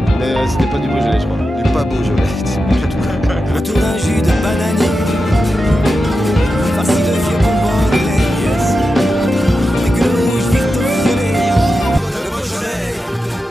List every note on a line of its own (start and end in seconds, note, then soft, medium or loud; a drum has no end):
0.00 2.14 F4 medium
0.07 0.20 G#1 loud
0.07 0.59 G#3 medium
0.07 0.35 C4 medium
0.07 0.34 F4 loud
0.07 2.16 G#4 medium
0.07 0.32 G#4 medium
0.07 2.17 C5 medium
0.07 2.16 F5 medium
0.07 kick loud
0.07 floor tom medium
0.33 0.59 G#1 medium
0.33 0.60 C4 medium
0.33 0.60 F4 medium
0.33 0.61 G#4 medium
0.33 0.49 A#5 medium
0.46 0.89 G#5 medium
0.46 floor tom medium
0.60 1.13 G#3 medium
0.60 0.86 C4 medium
0.60 0.85 F4 medium
0.60 0.84 G#4 medium
0.60 kick loud
0.60 snare medium
0.72 1.11 D2 medium
0.72 floor tom medium
0.85 1.64 C4 medium
0.85 1.65 F4 medium
0.85 1.66 G#4 medium
0.85 1.15 F5 medium
1.12 1.38 G#1 loud
1.12 1.21 D#5 medium
1.12 kick loud
1.39 1.89 F5 medium
1.39 floor tom medium
1.64 1.78 G#1 loud
1.64 2.16 G#3 medium
1.64 1.93 C4 medium
1.64 1.92 F4 medium
1.64 1.90 G#4 medium
1.64 kick loud
1.64 snare medium
1.79 floor tom medium
1.79 mid tom medium
1.91 2.16 G#1 medium
1.91 2.17 C4 medium
1.91 2.17 F4 medium
1.91 2.16 G#4 medium
2.05 mid tom medium
2.16 2.31 G1 loud
2.16 2.68 G3 loud
2.16 2.45 B3 medium
2.16 2.44 D4 medium
2.16 4.25 G4 medium
2.16 2.42 G4 loud
2.16 4.25 B4 medium
2.16 4.25 D5 medium
2.16 4.25 G5 medium
2.16 kick loud
2.16 floor tom medium
2.43 2.69 B1 loud
2.43 2.69 B3 medium
2.43 2.70 D4 medium
2.43 2.71 G4 medium
2.57 floor tom medium
2.69 3.23 G3 medium
2.69 2.97 B3 medium
2.69 2.97 D4 medium
2.69 2.94 G4 loud
2.69 kick loud
2.69 snare medium
2.84 3.21 F1 medium
2.84 floor tom medium
2.96 3.75 B3 medium
2.96 3.76 D4 medium
2.96 3.76 G4 medium
2.96 mid tom medium
3.23 3.48 G1 loud
3.23 kick loud
3.49 floor tom medium
3.75 3.88 G1 loud
3.75 4.26 G3 medium
3.75 4.04 B3 medium
3.75 4.02 D4 medium
3.75 4.01 G4 medium
3.75 4.30 B4 medium
3.75 kick loud
3.75 snare medium
4.02 4.27 D#2 medium
4.02 4.28 B3 medium
4.02 4.27 D4 medium
4.02 4.27 G4 medium
4.02 mid tom medium
4.15 floor tom medium
4.27 4.40 G#1 medium
4.27 5.09 G#3 medium
4.27 5.08 A#3 medium
4.27 8.15 C4 medium
4.27 8.15 D#4 medium
4.27 5.08 D#4 medium
4.27 8.14 G#4 medium
4.27 5.07 G#4 loud
4.27 6.35 A#4 medium
4.27 4.83 C5 medium
4.27 5.06 C5 medium
4.27 kick loud
4.27 crash loud
4.40 4.53 F1 medium
4.53 5.28 F2 medium
4.53 open hi-hat medium
4.80 5.36 D5 medium
4.80 snare loud
4.80 open hi-hat medium
5.05 5.82 G#3 medium
5.05 5.84 A#3 medium
5.05 5.84 D#4 medium
5.05 5.84 G#4 medium
5.05 5.85 C5 medium
5.05 open hi-hat medium
5.20 snare soft
5.32 5.86 G#1 loud
5.32 5.40 F5 loud
5.32 kick loud
5.32 open hi-hat medium
5.58 5.85 D#5 medium
5.58 open hi-hat medium
5.71 kick medium
5.83 6.09 D#2 loud
5.83 6.35 G#3 medium
5.83 6.36 A#3 medium
5.83 6.35 D#4 loud
5.83 6.36 G#4 medium
5.83 6.36 A#4 medium
5.83 6.38 C5 medium
5.83 snare loud
5.83 open hi-hat loud
6.10 6.35 G#2 medium
6.10 open hi-hat medium
6.24 snare soft
6.34 6.49 G#1 loud
6.34 7.13 G#3 loud
6.34 7.16 A#3 medium
6.34 7.13 D#4 medium
6.34 8.15 C5 medium
6.34 6.90 C5 medium
6.34 kick loud
6.34 open hi-hat medium
6.38 7.14 G#4 loud
6.38 7.13 C5 loud
6.49 6.61 F1 medium
6.62 7.36 F2 medium
6.62 open hi-hat medium
6.88 7.13 D5 loud
6.88 snare loud
6.88 open hi-hat medium
7.14 7.90 G#3 medium
7.14 7.92 A#3 medium
7.14 7.92 D#4 medium
7.14 7.91 G#4 medium
7.14 7.94 C5 medium
7.14 7.42 D#5 medium
7.14 open hi-hat medium
7.40 7.93 G#1 loud
7.40 7.69 F5 loud
7.40 kick loud
7.40 open hi-hat medium
7.67 7.95 D#5 loud
7.67 open hi-hat medium
7.79 kick medium
7.91 8.17 D#2 loud
7.91 8.17 G#3 medium
7.91 8.17 A#3 medium
7.91 8.18 D#4 medium
7.91 8.18 G#4 medium
7.91 8.20 C5 medium
7.91 8.46 G5 loud
7.91 snare loud
7.91 open hi-hat medium
8.16 8.43 A#1 medium
8.16 8.95 A#3 loud
8.16 11.98 C4 medium
8.16 8.95 C4 medium
8.16 11.98 D4 medium
8.16 11.98 F4 medium
8.16 8.97 F4 loud
8.16 10.23 A#4 medium
8.16 8.96 A#4 loud
8.16 8.98 D5 loud
8.16 kick loud
8.16 crash loud
8.43 8.56 A#1 medium
8.43 8.99 F5 loud
8.57 8.69 G1 medium
8.70 9.44 G2 medium
8.70 open hi-hat medium
8.95 9.77 A#3 medium
8.95 9.77 C4 medium
8.95 9.73 F4 medium
8.95 9.75 A#4 medium
8.95 9.73 D5 medium
8.95 9.25 D5 loud
8.95 snare loud
8.95 open hi-hat medium
9.22 open hi-hat medium
9.28 10.03 C5 loud
9.48 10.03 A#1 loud
9.48 kick loud
9.48 open hi-hat medium
9.74 10.26 A#3 medium
9.74 10.27 C4 medium
9.74 10.25 F4 medium
9.74 10.29 A#4 medium
9.74 10.25 D5 medium
9.74 open hi-hat medium
9.87 kick medium
10.00 10.26 F2 medium
10.00 10.56 A#4 medium
10.00 snare loud
10.00 open hi-hat medium
10.25 10.51 A#2 medium
10.25 11.04 A#3 loud
10.25 11.05 C4 loud
10.25 11.98 C5 medium
10.25 open hi-hat medium
10.29 11.04 F4 medium
10.29 11.06 A#4 loud
10.29 11.04 D5 loud
10.52 10.65 A#1 loud
10.52 10.78 C5 loud
10.52 kick loud
10.52 open hi-hat medium
10.65 10.78 G1 medium
10.78 11.53 G2 medium
10.78 11.33 D5 loud
10.78 open hi-hat medium
11.05 11.84 A#3 medium
11.05 11.83 C4 medium
11.05 11.82 F4 medium
11.05 11.82 A#4 medium
11.05 11.80 D5 medium
11.05 snare loud
11.05 open hi-hat medium
11.32 11.84 F5 loud
11.32 open hi-hat medium
11.56 11.82 A#1 loud
11.56 kick loud
11.56 open hi-hat medium
11.81 11.98 C2 medium
11.81 11.98 A#3 medium
11.81 11.98 C4 medium
11.81 11.98 F4 medium
11.81 11.98 A#4 medium
11.81 11.98 D5 medium
11.81 11.98 F5 medium
11.81 open hi-hat medium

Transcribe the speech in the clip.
mais euh, c'était pas du Beaujolais, je crois. Du pas Beaujolais, du tout. Autour d'un jus de bananier, farci de vieux bonbons anglais. Yes. Dès que le rouge vire au violet, le Beaujolais,